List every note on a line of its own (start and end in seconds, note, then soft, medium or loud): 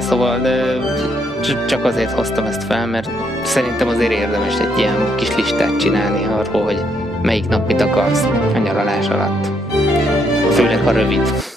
0.00 0.16 C2 medium
0.00 0.17 C3 medium
0.00 0.22 C3 medium
0.00 0.61 G3 medium
0.00 0.77 C5 medium
0.00 0.80 E5 medium
0.00 0.60 G5 medium
0.06 0.25 E4 medium
0.06 0.14 G4 medium
0.06 0.14 C5 medium
0.06 0.15 E6 medium
0.24 0.71 G1 medium
0.24 0.71 G2 medium
0.24 0.43 C4 medium
0.43 0.62 G3 medium
0.61 0.80 C4 medium
0.61 0.80 D4 medium
0.61 0.68 G4 medium
0.61 0.68 C5 medium
0.61 0.70 D6 medium
0.61 0.70 E6 medium
0.79 1.26 D2 medium
0.79 1.26 D3 medium
0.79 0.97 A3 medium
0.79 0.88 G4 medium
0.79 1.31 A4 medium
0.79 1.34 A4 medium
0.79 1.31 D5 medium
0.79 1.34 D5 medium
0.79 1.31 F6 medium
0.79 0.98 G6 loud
0.98 1.17 D4 medium
0.98 1.04 F4 medium
0.98 1.09 F6 medium
1.06 1.11 E4 medium
1.06 1.13 E6 medium
1.15 1.24 D4 medium
1.15 1.36 F4 medium
1.15 1.35 D6 medium
1.34 1.82 A#1 medium
1.34 1.82 A#2 medium
1.34 1.53 G3 medium
1.34 1.54 D4 medium
1.34 1.90 G4 medium
1.34 1.92 D5 medium
1.34 1.90 D5 medium
1.34 1.92 D5 medium
1.34 1.54 D6 medium
1.34 1.90 G6 medium
1.53 1.72 A#3 medium
1.53 1.73 A#3 medium
1.53 1.73 A#5 medium
1.73 1.91 A3 medium
1.73 1.92 D4 medium
1.73 1.92 A5 medium
1.91 2.38 C2 medium
1.91 2.39 C3 medium
1.91 2.44 C3 medium
1.91 2.09 G3 medium
1.91 2.84 G3 medium
1.91 2.84 G4 medium
1.91 2.86 E5 medium
1.91 2.77 E5 medium
1.91 2.84 G5 medium
1.91 2.84 G6 medium
2.10 2.29 C4 medium
2.30 2.48 E4 soft
2.47 2.95 G1 medium
2.47 2.95 G2 medium
2.47 2.67 G4 soft
2.67 2.86 E4 medium
2.87 3.05 C4 medium
3.04 3.57 E1 medium
3.04 3.57 E2 medium
3.04 3.22 A3 medium
3.04 3.63 G4 medium
3.04 3.23 G4 medium
3.04 3.57 C#5 medium
3.04 3.63 E5 medium
3.04 3.23 G5 medium
3.04 3.22 A5 medium
3.04 4.12 A6 medium
3.23 3.60 C#4 medium
3.23 3.43 A4 medium
3.23 3.43 A5 soft
3.23 3.61 C#6 medium
3.43 3.61 G4 medium
3.43 3.61 G5 soft
3.60 4.70 D2 medium
3.60 3.79 D4 medium
3.60 4.18 F4 medium
3.60 3.78 F4 medium
3.60 4.16 D5 medium
3.60 4.72 F5 medium
3.60 3.78 F5 medium
3.60 3.80 D6 medium
3.79 3.89 C4 medium
3.79 3.98 A4 medium
3.79 3.98 D5 medium
3.79 3.83 C6 medium
3.89 3.98 A#3 medium
3.89 3.93 A#5 medium
3.97 4.16 A3 medium
3.97 4.16 F4 medium
3.97 4.16 F5 medium
3.97 4.15 A5 medium
4.15 4.25 G3 medium
4.15 4.33 F4 medium
4.15 5.25 G4 medium
4.15 4.70 B4 medium
4.15 4.33 F5 medium
4.15 4.23 G5 loud
4.15 5.25 G6 medium
4.33 4.70 B3 medium
4.33 4.52 G4 medium
4.33 4.53 G5 medium
4.33 4.69 B5 medium
4.53 4.71 F4 medium
4.53 4.71 F5 medium
4.70 5.24 C2 medium
4.70 4.89 C4 medium
4.70 4.88 E4 medium
4.70 5.25 C5 medium
4.70 5.24 E5 medium
4.70 4.88 E5 medium
4.70 4.77 C6 medium
4.88 4.98 A#3 medium
4.88 5.08 G4 medium
4.88 5.08 G5 medium
4.88 4.92 A#5 loud
4.99 5.08 A3 medium
4.99 5.03 A5 medium
5.06 5.26 G3 medium
5.06 5.26 E4 medium
5.06 5.25 E5 medium
5.06 5.14 G5 medium
5.24 5.80 D2 medium
5.24 5.35 A#3 medium
5.24 5.79 F4 medium
5.24 5.76 A#4 medium
5.24 5.82 D5 medium
5.24 5.42 D5 medium
5.24 5.42 F5 medium
5.24 5.43 A#5 loud
5.24 5.75 F6 medium
5.44 5.80 D4 medium
5.44 5.62 A#4 medium
5.44 5.61 D5 medium
5.44 5.80 D6 loud
5.62 5.80 D5 soft
5.62 5.80 F5 medium
5.79 6.36 C2 medium
5.79 6.37 C2 medium
5.79 6.00 E4 medium
5.79 6.35 G4 medium
5.79 6.35 A#4 medium
5.79 6.36 C5 medium
5.79 5.98 C5 medium
5.79 5.98 E5 medium
5.79 6.35 E6 medium
5.79 5.88 E6 loud
5.99 6.37 G3 medium
5.99 6.18 A#4 medium
5.99 6.36 G5 medium
5.99 6.18 G5 medium
6.19 6.36 C5 soft
6.19 6.37 E5 soft
6.36 7.31 F1 medium
6.36 7.31 F2 medium
6.36 6.43 F2 soft
6.36 7.31 A3 medium
6.36 7.29 A4 medium
6.36 7.21 A4 medium
6.36 7.29 C5 soft
6.36 6.54 C5 soft
6.36 6.55 F5 medium
6.36 7.29 A5 medium
6.36 7.31 F6 medium
6.45 6.51 F2 soft
6.52 6.59 F2 soft
6.52 6.75 A4 soft
6.52 6.75 A5 soft
6.60 6.67 F2 soft
6.68 6.75 F2 soft
6.74 6.81 F2 soft
6.74 6.93 C5 soft
6.74 6.93 F5 soft
6.83 6.89 F2 soft
6.90 6.97 F2 medium
6.90 7.01 D5 medium
6.98 7.05 F2 medium
7.06 7.13 F2 medium
7.12 7.20 F2 medium
7.12 7.19 C5 medium
7.21 7.28 F2 medium
7.29 7.35 F2 medium
7.29 7.39 A#4 medium
7.37 7.43 F2 medium
7.48 7.57 A1 medium
7.48 8.02 F2 medium
7.48 7.57 A2 medium
7.48 7.70 A3 medium
7.48 7.57 A3 medium
7.48 7.68 A3 medium
7.48 7.54 A4 medium
7.48 7.58 A4 medium
7.48 7.57 A4 medium
7.67 8.04 C2 medium
7.67 8.04 C3 medium
7.67 8.04 C4 medium
7.67 8.06 C4 medium
7.67 8.04 C5 medium
7.67 8.03 C5 medium
7.67 8.05 C5 medium
8.03 8.23 D2 medium
8.03 8.23 D3 medium
8.03 8.23 D4 loud
8.03 8.23 D4 medium
8.03 8.14 D4 medium
8.03 9.66 C5 medium
8.03 8.25 D5 medium
8.03 8.23 D5 loud
8.03 8.24 D5 medium
8.23 8.33 C2 medium
8.23 8.33 C3 medium
8.23 8.32 C4 medium
8.23 8.28 C4 medium
8.23 8.32 C5 medium
8.23 8.31 C5 medium
8.23 8.27 C5 loud
8.31 8.37 A#2 medium
8.31 8.37 A#3 medium
8.31 8.42 A#3 medium
8.31 8.38 A#3 medium
8.31 8.36 A#4 medium
8.31 8.41 A#4 medium
8.31 8.38 A#4 medium
8.40 8.60 A1 medium
8.40 8.60 A2 medium
8.40 8.60 A3 medium
8.40 8.51 A3 medium
8.40 8.49 A4 medium
8.40 8.60 A4 medium
8.40 8.49 A4 medium
8.59 9.50 G1 medium
8.59 9.50 G2 medium
8.59 9.12 C3 loud
8.59 9.50 G3 medium
8.59 9.52 G3 medium
8.59 9.45 G4 medium
8.59 9.50 G4 medium
9.69 10.22 D2 medium
9.69 10.22 D3 medium
9.69 10.22 A3 medium
9.69 10.22 F4 medium
9.69 9.88 G4 loud
9.69 10.79 D5 loud
9.69 9.75 G5 loud
9.69 9.87 G5 loud
9.88 9.98 F4 medium
9.88 9.97 F5 medium
9.88 9.98 F5 loud
9.98 10.08 E4 loud
9.98 10.07 E5 medium
9.98 10.08 E5 loud
10.06 10.26 D4 loud
10.06 10.14 A4 medium
10.06 10.12 D5 loud
10.06 10.25 D5 loud
10.06 10.14 F5 medium
10.25 10.81 A#1 medium
10.25 10.81 A#2 medium
10.25 10.79 G3 medium
10.25 10.44 D4 loud
10.25 10.80 G4 medium
10.25 10.32 D5 loud
10.25 10.44 D5 loud
10.43 10.82 A#3 medium
10.43 10.80 A#4 medium
10.43 10.81 A#4 loud
10.63 10.70 G4 medium
10.63 10.70 G5 medium
10.80 11.41 C2 medium
10.80 11.34 C3 loud
10.80 11.41 C3 medium
10.80 11.32 G3 medium
10.80 11.41 G3 medium
10.80 11.33 E4 medium
10.80 11.41 G4 medium
10.80 11.41 G4 loud
10.80 11.41 E5 medium
11.18 11.25 E4 medium
11.18 11.26 G5 medium
11.38 11.41 C4 loud